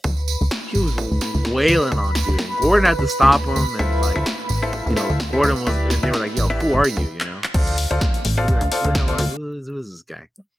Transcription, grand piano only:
X:1
M:4/4
L:1/16
Q:"Swing 16ths" 1/4=128
K:Ddor
V:1 name="Grand piano"
z16 | z16 | [EFAce]2 z [EFAce] z3 [EFAce]2 z [EFAce]2 z [EFAce] z2 | [EGBde]2 z [EGBde] z3 [EGBde]2 z6 z |
[FAcdf]2 z [FAcdf] z3 [FAcdf]2 z [FAcdf]2 z [FAcdf] z2 |]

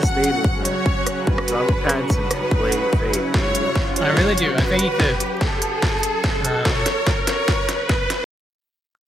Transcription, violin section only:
X:1
M:4/4
L:1/8
Q:"Swing 16ths" 1/4=145
K:F#m
V:1 name="Violin section"
f3 c3 B2- | B2 B6 | c3 c3 B2- | B2 A6 |
c3 c3 B2 |]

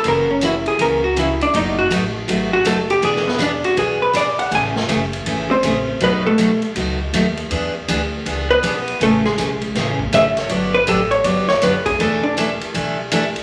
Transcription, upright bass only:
X:1
M:4/4
L:1/8
Q:"Swing" 1/4=161
K:A
V:1 name="Upright bass" clef=bass
F,,,4 C,,4 | F,,,2 A,,,2 G,,,2 F,,,2 | E,,,4 B,,,4 | A,,,2 F,,,2 G,,,2 A,,,2 |
B,,,4 C,,2 ^D,,2 | E,,2 D,,2 C,,2 B,,,2 | A,,,2 B,,,2 A,,,2 G,,,2 | =G,,,2 A,,,2 G,,,2 F,,,2 |
E,,,4 B,,,4 |]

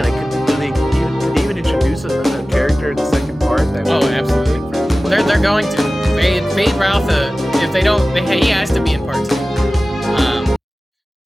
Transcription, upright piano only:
X:1
M:4/4
L:1/16
Q:"Swing" 1/4=136
K:Cm
V:1 name="Upright piano"
z2 [CEGc] z3 [CEGc] z3 [C=EGB] z3 [CEGB] [CEGc] | z2 [CFAc] z3 [CFAd] z3 [DE^Fc] z3 [DEFc] [DEFc] | z2 [=B,DG=B] z3 [B,DGd] z3 [_DEFG] z3 [DEF_B] [DEFB] | z2 [A,CEA] z3 [A,CEA] z3 [A,=B,FG] z3 [A,B,FG] [A,B,FA] |
z2 [G,C=EG] z3 [G,CEG] z3 [B,CEG] z3 [B,CEG] [B,CEB] | z2 [A,CFA] z3 [A,CFG] z3 [A,CFB] z3 [A,CFA] z |]
V:2 name="Upright piano" clef=bass
C,6 z2 C,6 z2 | z8 D,6 z2 | G,,6 z2 E,6 z2 | A,,6 z2 G,,6 z2 |
C,6 z2 C,6 z2 | z16 |]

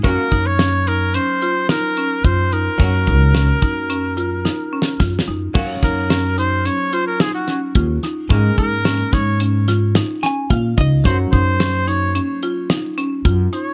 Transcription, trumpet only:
X:1
M:5/4
L:1/16
Q:1/4=109
K:Gblyd
V:1 name="Trumpet"
B3 d3 B2 c4 B4 c2 B2- | B16 z4 | z2 B4 c2 d2 c B A G2 z4 z | B2 B4 d2 z12 |
c2 c4 d2 z8 z2 d2 |]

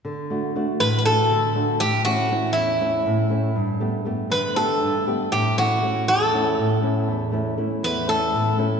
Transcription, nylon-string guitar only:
X:1
M:7/8
L:1/8
Q:1/4=119
K:D
V:1 name="Nylon-string guitar"
D, [A,DF] [A,DF] A,, [A,DF] D, [A,DF] | A,, [A,CE] [A,CE] E,, [A,CE] A,, [A,CE] | G,, [A,B,G] [A,B,G] D, [A,B,G] G,, [A,B,G] | A,, [A,CE] [A,CE] E,, [A,CE] A,, [A,CE] |
E,, [A,CE] [A,CE] E,, [A,CE] A,, [A,CE] |]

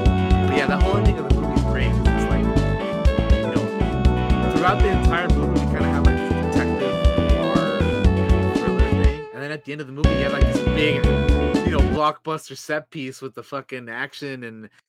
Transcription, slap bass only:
X:1
M:4/4
L:1/16
Q:1/4=120
K:Bm
V:1 name="Slap bass" clef=bass
F,,2 F,,2 z F, z A,,2 z A,,,2 B,,,2 ^A,,,2 | A,,,2 A,,,2 G,,,2 z3 A,,, A,,2 A,, z A,,, =C,, | B,,,2 B,,,2 z B,, z B,,,2 z C,,2 D,,2 E,,2- | E,,2 E,,2 E,,2 z3 E,, E,2 E, z E,, G,, |
F,,2 F,,2 z F, z F,, z8 | B,,,2 z B,, z B,,, B,,2 C,,2 D,,2 z E,, F,, =F,, |]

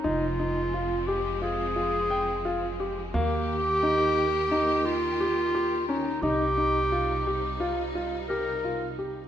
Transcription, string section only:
X:1
M:9/8
L:1/8
Q:3/8=58
K:Fm
V:1 name="String section" clef=bass
[F,A,C]8- [F,A,C] | [E,B,G]8- [E,B,G] | [C,G,E]8- [C,G,E] |]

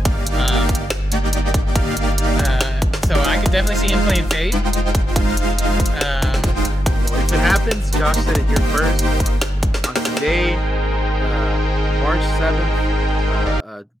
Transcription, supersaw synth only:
X:1
M:4/4
L:1/16
Q:"Swing 16ths" 1/4=141
K:Ablyd
V:1 name="Supersaw synth"
[B,EGdf]2 [B,EGdf]4 [B,EGf] z3 [B,EGdg]6 | [B,EGdf]2 [B,EGdf]4 [B,EGdf] z6 [B,EGdf] [A,EFcf] z | [A,EFcf]2 [A,EFcf]4 [A,EF] z3 [A,EFcg]6 | [A,EFcf]2 [A,EFcf]4 [A,EFcf] z3 [A,EFcg]4 z2 |
[B,EGcg]2 [B,EGcg]4 [Ecg] z3 [B,EGcb]6 | [B,EGcg]2 [B,EGcg]4 [B,EGcg] z6 [B,EGcg] [B,EGcg] z | [EABcg]16- | [EABcg]12- [EABcg]2 [EGBdf]2 |]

